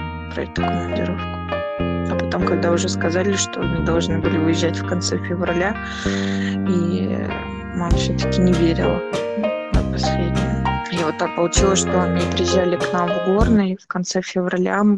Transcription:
Already playing: fretless electric bass E2, clean electric guitar D#3 A#3 D#4 A#4, felt piano A#5
0.57 fretless electric bass F2, clean electric guitar F3 C4 D#4 G#4
0.63 felt piano F5
0.88 clean electric guitar D#4, felt piano D#5
1.18 clean electric guitar C4 G#4
1.49 clean electric guitar G#4, felt piano D5
1.79 fretless electric bass F2, clean electric guitar C3 G#4
2.12 felt piano C5
2.40 clean electric guitar G2 G3 A#3 F4, fretless electric bass G2, felt piano A#4
2.72 clean electric guitar A#3
3.01 clean electric guitar G3 F4
3.32 clean electric guitar F4
3.61 fretless electric bass C2, clean electric guitar D3 A#4
3.78 fretless electric bass D2
3.93 fretless electric bass F2
4.10 fretless electric bass G2
4.23 clean electric guitar G2 G3 A#3 F4 A#4, fretless electric bass G2
4.84 clean electric guitar G3
5.46 fretless electric bass D2, clean electric guitar A#3 F4 A#4
5.75 clean electric guitar G4
6.05 clean electric guitar G2, fretless electric bass G2
6.66 clean electric guitar G3
7.30 fretless electric bass D2, clean electric guitar A#3 F4 A#4
7.88 fretless electric bass C2, clean electric guitar C3, kick, ride
7.92 felt piano G4 C5
8.21 clean electric guitar D#4, felt piano A#4 D5
8.52 clean electric guitar G3 A#3, cross-stick, ride
8.83 felt piano G#4 C5, clean electric guitar A#4
9.12 clean electric guitar G2, felt piano A#4 D5, cross-stick, ride
9.43 clean electric guitar D#4, felt piano C5 D#5
9.73 fretless electric bass C2, clean electric guitar C3, kick, ride
10.03 clean electric guitar D#4, felt piano D#5 G5
10.35 clean electric guitar G3 A#3, cross-stick, ride
10.65 clean electric guitar A#4, felt piano G5 A#5
10.96 clean electric guitar G2, cross-stick, ride
11.26 clean electric guitar D#4
11.55 fretless electric bass F2, clean electric guitar F3 C4 F4 G#4, felt piano C5, kick, ride
11.60 felt piano G#4
11.87 clean electric guitar G#4, felt piano D5
11.91 felt piano A#4
12.15 clean electric guitar C4 F4, ride
12.20 cross-stick
12.48 clean electric guitar G#4, felt piano G#4 C5
12.77 clean electric guitar C3, felt piano D5, ride
12.81 felt piano G#4, cross-stick
13.08 clean electric guitar G#4, felt piano D#5
13.13 felt piano C5
13.38 fretless electric bass F2, clean electric guitar F3, kick, ride

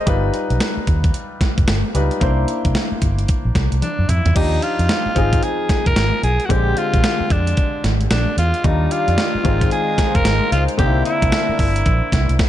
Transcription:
Already playing: grand piano D#5
0.06 fingered electric bass G1, grand piano G3 D#4 F4 B4, kick, closed hi-hat
0.34 closed hi-hat
0.50 fingered electric bass B1, closed hi-hat
0.60 snare, closed hi-hat
0.77 muted fingered electric bass stroke
0.87 fingered electric bass D#2, kick, closed hi-hat
1.04 kick, closed hi-hat
1.14 closed hi-hat
1.41 muted fingered electric bass stroke, kick, snare, closed hi-hat
1.58 fingered electric bass F1, kick, closed hi-hat
1.68 fingered electric bass G1, snare, closed hi-hat
1.94 fingered electric bass C#2, grand piano G3 D#4 F4 B4, closed hi-hat
2.11 closed hi-hat
2.20 fingered electric bass C2, grand piano A#3 D4 E4 C5, kick, closed hi-hat
2.48 closed hi-hat
2.65 fingered electric bass C2, kick, closed hi-hat
2.75 snare, closed hi-hat
2.92 muted fingered electric bass stroke
3.02 fingered electric bass G1, kick, closed hi-hat
3.19 closed hi-hat
3.28 kick, closed hi-hat
3.45 fingered electric bass A#1
3.55 fingered electric bass C2, kick, snare, closed hi-hat
3.72 fingered electric bass C2, closed hi-hat
3.82 tenor saxophone D4, closed hi-hat, high tom
3.99 fingered electric bass F#2
4.09 fingered electric bass F2, tenor saxophone E4, closed hi-hat, mid tom
4.25 fingered electric bass E2, closed hi-hat, floor tom
4.35 fingered electric bass D#2, grand piano F3 D4 D#4 G4, tenor saxophone D#4, kick, closed hi-hat, crash
4.62 tenor saxophone F4, closed hi-hat
4.79 fingered electric bass F2, closed hi-hat
4.89 snare, closed hi-hat
5.06 muted fingered electric bass stroke
5.15 fingered electric bass G#1, grand piano F3 C4 D#4 G#4, kick, closed hi-hat
5.33 kick, closed hi-hat
5.43 tenor saxophone G#4, closed hi-hat
5.69 muted fingered electric bass stroke, kick, snare, closed hi-hat
5.86 fingered electric bass F1, tenor saxophone A#4, kick, closed hi-hat
5.96 fingered electric bass G#1, snare, closed hi-hat
6.23 fingered electric bass B1, tenor saxophone G#4, closed hi-hat
6.40 closed hi-hat
6.45 grand piano D3, tenor saxophone F#4
6.50 fingered electric bass A#1, grand piano G#3 C4 G4, tenor saxophone G4, kick, closed hi-hat
6.77 tenor saxophone F4, closed hi-hat
6.94 fingered electric bass A#1, kick, closed hi-hat
7.04 snare, closed hi-hat
7.20 muted fingered electric bass stroke
7.30 fingered electric bass F2, tenor saxophone D4, kick, closed hi-hat
7.47 closed hi-hat
7.57 kick, closed hi-hat
7.84 fingered electric bass G#1, snare, closed hi-hat
8.01 closed hi-hat
8.11 fingered electric bass A#1, tenor saxophone D4, snare, closed hi-hat
8.37 fingered electric bass E2, tenor saxophone F4, closed hi-hat
8.54 closed hi-hat
8.64 fingered electric bass D#2, grand piano D#3 G3 D4 F4, analog synth pad D#3 G4 D5 F5, tenor saxophone D#4, kick, closed hi-hat
8.91 tenor saxophone F4, closed hi-hat
9.08 fingered electric bass F2, closed hi-hat
9.18 snare, closed hi-hat
9.35 muted fingered electric bass stroke
9.44 fingered electric bass G#1, grand piano D#3 G#3 C4 F4, analog synth pad D#4 G#4 C5 F5, kick, closed hi-hat
9.61 kick, closed hi-hat
9.71 tenor saxophone G#4, closed hi-hat
9.98 muted fingered electric bass stroke, kick, snare, closed hi-hat
10.15 fingered electric bass F1, tenor saxophone A#4, kick, closed hi-hat
10.25 fingered electric bass G#1, snare, closed hi-hat
10.52 fingered electric bass C#2, tenor saxophone F4, closed hi-hat
10.68 closed hi-hat
10.78 fingered electric bass C2, grand piano D3 A#3 C4 D#4, analog synth pad D4 A#4 E5, tenor saxophone G4, kick, closed hi-hat
10.87 grand piano E4
11.05 tenor saxophone E4, closed hi-hat
11.22 fingered electric bass C2, kick, closed hi-hat
11.32 snare, closed hi-hat
11.49 muted fingered electric bass stroke
11.59 fingered electric bass G1, tenor saxophone E4, kick, open hi-hat
11.76 closed hi-hat
11.86 fingered electric bass A#1, kick, closed hi-hat
12.12 fingered electric bass C2, kick, snare, closed hi-hat
12.29 fingered electric bass C2, closed hi-hat
12.39 kick, snare

